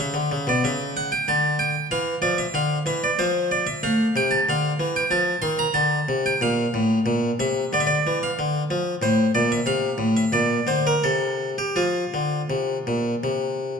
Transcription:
0.00 C#3 E5
0.14 D3
0.32 C#3
0.47 B2 D5
0.64 C#3 E5
0.97 F#5
1.12 G5
1.28 D3 A5
1.59 G5
1.91 E3 F5
2.22 F3 D5
2.38 E5
2.54 D3 F5
2.86 E3 E5
3.04 D5
3.19 F3 C5
3.51 D5
3.67 E5
3.83 A3 F5
4.16 C3 G5
4.31 A5
4.49 D3 F5
4.80 E3
4.96 G5
5.11 F3 A5
5.42 D#3 C6
5.59 A#5
5.74 D3 A5
6.09 C3
6.26 G5
6.41 A#2 F5
6.74 A2
7.06 A#2
7.40 C3 E5
7.73 D3 D5
7.80 E5
7.87 D5
8.07 E3
8.23 F5
8.39 D3
8.71 F3
9.02 A2 C5
9.35 A#2 D5
9.52 E5
9.66 C3 F5
9.98 A2
10.17 E5
10.33 A#2 D5
10.67 D3 C5
10.87 A#4
11.04 C3 A4
11.58 G4
11.76 F3 F4
12.14 D3
12.50 C3
12.87 A#2
13.24 C3

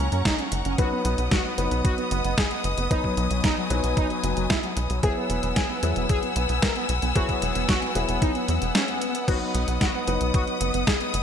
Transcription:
Already playing: F#3 A#3 C#4 G#4 A#4 F#5 A#5 C#6
0.12 F#2 C#4, closed hi-hat
0.25 D#4, kick, snare, closed hi-hat
0.39 C#4, closed hi-hat
0.52 F#1, closed hi-hat
0.65 F#1 C#4, closed hi-hat
0.78 F#3 B3 D#4 F#4 B4 D#5 D#6, kick, closed hi-hat
0.92 B3
1.05 B1 B3, closed hi-hat
1.18 B1 B3, closed hi-hat
1.31 F#4, kick, snare, closed hi-hat
1.45 B3
1.58 F#1 F#3 B3 D#4 B4, closed hi-hat
1.71 B1 B3, closed hi-hat
1.85 F#4, kick, closed hi-hat
1.98 B3, closed hi-hat
2.11 F#1 B3, closed hi-hat
2.24 F#1 B3, closed hi-hat
2.38 G#4, kick, snare, closed hi-hat
2.51 B3, closed hi-hat
2.64 F#1, closed hi-hat
2.78 F#1 B3, closed hi-hat
2.91 F#3 B3 D#4 B4 G#5, kick, closed hi-hat
3.04 F#3, kick
3.17 B1 F#3, closed hi-hat
3.31 B1 F#3, closed hi-hat
3.44 D#4, kick, snare, closed hi-hat
3.57 F#3
3.70 B1 F#3 B3 D#4 B4, closed hi-hat
3.84 B1 F#3, closed hi-hat
3.97 D#4, kick, closed hi-hat
4.10 F#3, closed hi-hat
4.24 F#1 F#3, closed hi-hat
4.37 F#1 F#3, closed hi-hat
4.50 E4, kick, snare, closed hi-hat
4.63 F#3, closed hi-hat
4.77 B1, closed hi-hat
4.90 B1 F#3, closed hi-hat
5.03 F#3 B3 E4 G#4 B4 F#5 G#5 E6, kick, closed hi-hat
5.17 B3
5.30 E1 B3, closed hi-hat
5.43 E1 B3, closed hi-hat
5.56 G#4, kick, snare, closed hi-hat
5.70 B3
5.83 E2 F#3 B3 E4 G#4, closed hi-hat
5.96 E1 B3, closed hi-hat
6.09 G#4, kick, closed hi-hat
6.23 B3, closed hi-hat
6.36 B1 B3, closed hi-hat
6.49 B1 B3, closed hi-hat
6.62 A#4, kick, snare, closed hi-hat
6.76 B3, closed hi-hat
6.89 B1, closed hi-hat
7.02 B1 B3, closed hi-hat
7.15 F#3 B3 E4 F#4 G#4, kick, closed hi-hat
7.29 B3, kick, closed hi-hat
7.42 E1 B3, closed hi-hat
7.55 E1 B3, closed hi-hat
7.69 F#4, kick, snare, closed hi-hat
7.82 B3, closed hi-hat
7.95 E1 F#3 B3 E4 G#4, closed hi-hat
8.09 E1 B3, closed hi-hat
8.22 D#4, kick, closed hi-hat, swell
8.35 B3, closed hi-hat
8.48 E2 B3, closed hi-hat
8.62 E1 B3, closed hi-hat
8.75 C#4, snare, closed hi-hat
8.88 B3, closed hi-hat
9.02 closed hi-hat
9.15 B3, closed hi-hat
9.28 F#3 B3 D#4 F#4 B4 D#5 D#6, kick, closed hi-hat, crash
9.41 B3
9.54 B1 B3, closed hi-hat
9.68 B1 B3, closed hi-hat
9.81 F#4, kick, snare, closed hi-hat
9.94 B3
10.07 F#1 F#3 B3 D#4 B4, closed hi-hat
10.21 B1 B3, closed hi-hat
10.34 F#4, kick, closed hi-hat
10.47 B3, closed hi-hat
10.61 F#1 B3, closed hi-hat
10.74 F#1 B3, closed hi-hat
10.87 G#4, kick, snare, closed hi-hat
11.00 B3, closed hi-hat
11.14 F#1, closed hi-hat

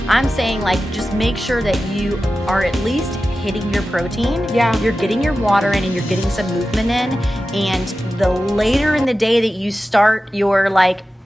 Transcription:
Already playing: D#3 G3 A#3 D#4 F4 G4 A#4
0.11 D#1 G3, closed hi-hat
0.24 D#2 D#3 D#4 F4 G4 A#4, kick, closed hi-hat
0.36 D#2, closed hi-hat
0.49 D#1 F3, closed hi-hat
0.61 D#1 D#3, closed hi-hat
0.74 D#2 G3, kick, snare, closed hi-hat
0.86 D#3
0.99 D#1 A#3 D#4 F4 G4 A#4, closed hi-hat
1.11 D#1 G3, closed hi-hat
1.23 D#2 D#3, kick, closed hi-hat
1.36 D#2, closed hi-hat
1.48 D#1 F3, closed hi-hat
1.61 D#1 D#3, closed hi-hat
1.73 D#2 G3, kick, snare, closed hi-hat
1.86 D#3, closed hi-hat
1.99 D#1 A#3, closed hi-hat
2.11 D#1 G3, closed hi-hat
2.23 F2 C3 F3 G#3 C4 F4 G#4 C5, kick, closed hi-hat
2.36 F2, closed hi-hat
2.49 F1 G3, closed hi-hat
2.61 F1 F3, closed hi-hat
2.73 F2 A#3, kick, snare, closed hi-hat
2.86 F3
2.98 F1 C4 F4 G#4 C5, closed hi-hat
3.11 F1 G#3, closed hi-hat
3.23 F2 F3, kick, closed hi-hat
3.36 F2, closed hi-hat
3.49 F1 G3, closed hi-hat
3.61 F1 F3, closed hi-hat
3.73 F2 A#3, kick, snare, closed hi-hat
3.86 F3, closed hi-hat
3.98 F1 C4, closed hi-hat
4.11 F1 G#3, closed hi-hat
4.23 A#1 C#3 F3 A#3 C#4 F4 A#4 C5, kick, closed hi-hat
4.36 A#2, closed hi-hat
4.49 A#2 C4, closed hi-hat
4.61 A#2 A#3, closed hi-hat
4.73 A#1 D#4, kick, snare, closed hi-hat
4.86 A#3, closed hi-hat
4.98 A#2 C#4 F4 A#4 C5, closed hi-hat
5.11 A#2 C#4, closed hi-hat
5.23 A#1 A#3, kick, closed hi-hat, high tom, reverse cymbal
5.36 A#2, closed hi-hat, high tom
5.49 A#2 C4, closed hi-hat, high tom
5.61 A#2 D#4, closed hi-hat, mid tom
5.74 A#1 A#3, kick, snare, closed hi-hat, mid tom
5.86 A#3, closed hi-hat
5.99 A#2 F3, closed hi-hat, mid tom
6.11 A#2 D#4, closed hi-hat, mid tom
6.24 A#1 C#3 F3 A#3 C#4 F4 A#4 C#5, kick, closed hi-hat, crash
6.36 closed hi-hat
6.49 A#2, closed hi-hat
6.61 A#2, closed hi-hat
6.74 A#1, kick, snare, closed hi-hat
6.98 A#2 C#4 F4 A#4 C#5, closed hi-hat
7.11 A#2, closed hi-hat, high tom
7.24 A#1, kick, closed hi-hat
7.36 closed hi-hat, high tom
7.49 A#2, closed hi-hat
7.61 A#2, closed hi-hat
7.74 A#1, kick, snare, closed hi-hat
7.86 closed hi-hat, high tom
7.98 A#2, closed hi-hat
8.11 A#2, closed hi-hat
8.23 F2 C3 G#3 C4 F4 G#4 C5, kick, closed hi-hat
8.36 closed hi-hat
8.48 F1, closed hi-hat
8.61 F1, closed hi-hat
8.73 F2, kick, snare, closed hi-hat
8.99 F1 C4 F4 G#4 C5, closed hi-hat

